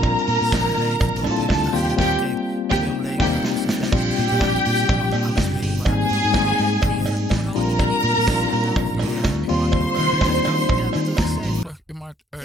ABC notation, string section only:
X:1
M:4/4
L:1/8
Q:"Swing 16ths" 1/4=124
K:Bb
V:1 name="String section"
[Bb]4- [Bb] [Aa]2 [Gg] | [Gg] z2 [Gg] z [Gg] z2 | [Gg]6- [Gg] z | [_A_a]6 z [Bb]- |
[Bb]6 z [cc']- | [cc']6- [cc'] z |]